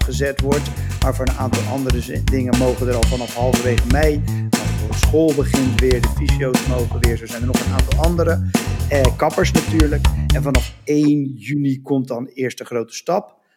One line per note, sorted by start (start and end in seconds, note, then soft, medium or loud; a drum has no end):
0.01 kick medium
0.01 closed hi-hat medium
0.13 0.23 D2 medium
0.13 closed hi-hat soft
0.26 closed hi-hat medium
0.39 0.52 B1 medium
0.39 kick medium
0.39 closed hi-hat soft
0.52 0.70 C#2 medium
0.52 snare loud
0.65 closed hi-hat medium
0.76 0.95 F#1 medium
0.76 closed hi-hat medium
0.90 snare soft
0.90 closed hi-hat soft
1.02 1.21 G#1 medium
1.02 kick loud
1.02 closed hi-hat medium
1.15 closed hi-hat soft
1.27 kick medium
1.27 snare soft
1.27 closed hi-hat medium
1.40 1.49 G#2 medium
1.40 closed hi-hat soft
1.52 1.71 G#2 loud
1.52 snare medium
1.64 closed hi-hat soft
1.78 closed hi-hat medium
1.89 1.99 D#2 medium
1.89 kick medium
1.89 closed hi-hat medium
2.02 closed hi-hat medium
2.15 2.24 G#1 medium
2.15 closed hi-hat soft
2.27 2.46 G#2 medium
2.27 kick medium
2.27 closed hi-hat medium
2.40 closed hi-hat soft
2.52 2.71 C2 medium
2.52 snare loud
2.66 snare soft
2.66 closed hi-hat soft
2.77 2.97 G#1 medium
2.77 closed hi-hat medium
2.91 snare soft
2.91 closed hi-hat soft
3.02 3.12 A1 loud
3.02 kick loud
3.02 crash loud
3.28 snare soft
3.28 closed hi-hat medium
3.41 3.50 A1 medium
3.53 muted fingered electric bass stroke soft
3.53 snare loud
3.53 closed hi-hat loud
3.66 3.75 A2 medium
3.78 kick medium
3.78 open hi-hat medium
3.90 4.00 E2 medium
3.90 kick loud
4.03 kick medium
4.03 closed hi-hat medium
4.15 4.25 A1 medium
4.28 4.47 A2 medium
4.28 closed hi-hat medium
4.53 snare loud
4.53 closed hi-hat loud
4.65 4.75 A1 medium
4.65 snare soft
4.77 4.87 E1 medium
4.77 closed hi-hat medium
4.90 5.00 F#1 medium
4.90 snare soft
5.03 5.12 G#1 loud
5.03 kick loud
5.03 closed hi-hat medium
5.28 snare soft
5.28 closed hi-hat medium
5.41 5.50 B1 medium
5.53 snare loud
5.53 closed hi-hat loud
5.66 5.75 G#2 medium
5.79 kick medium
5.79 open hi-hat medium
5.91 6.03 B1 medium
5.91 kick loud
6.03 6.13 C#2 loud
6.03 kick medium
6.03 closed hi-hat loud
6.16 6.26 C#2 medium
6.29 6.47 C#3 loud
6.29 kick medium
6.29 closed hi-hat medium
6.54 snare loud
6.54 closed hi-hat medium
6.66 6.76 C#2 medium
6.78 6.88 F#1 loud
6.78 closed hi-hat medium
6.91 7.00 F1 medium
7.03 7.13 F#1 loud
7.03 kick loud
7.03 closed hi-hat loud
7.29 snare soft
7.29 closed hi-hat medium
7.41 7.51 F#1 medium
7.54 muted fingered electric bass stroke soft
7.54 snare loud
7.54 closed hi-hat medium
7.66 7.76 F#2 medium
7.79 kick medium
7.79 open hi-hat medium
7.91 8.01 C#2 medium
7.91 kick loud
8.04 kick medium
8.04 closed hi-hat medium
8.16 8.26 F#1 loud
8.29 8.48 F#2 medium
8.29 closed hi-hat medium
8.54 snare loud
8.54 closed hi-hat loud
8.67 8.76 F#1 loud
8.79 8.88 E1 medium
8.79 closed hi-hat medium
8.92 9.04 F#1 medium
8.92 snare soft
9.04 9.14 G#1 loud
9.04 kick loud
9.04 closed hi-hat medium
9.30 snare soft
9.30 closed hi-hat medium
9.42 9.52 C2 medium
9.54 muted fingered electric bass stroke soft
9.54 snare loud
9.54 closed hi-hat loud
9.68 9.77 G#2 medium
9.80 kick loud
9.80 open hi-hat medium
9.92 10.05 C2 loud
10.04 10.14 D2 loud
10.04 kick medium
10.04 closed hi-hat medium
10.17 10.27 D2 medium
10.30 10.48 D3 medium
10.30 kick medium
10.30 closed hi-hat medium
10.54 kick loud
10.54 crash loud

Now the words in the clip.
gezet wordt. Maar voor een aantal andere dingen mogen er al vanaf halverwege mei. Mag bijvoorbeeld school begint weer, de fysio's mogen weer. Zo zijn er nog een aantal andere. Eh, kappers natuurlijk. En vanaf 1 juni komt dan de eerste grote stap.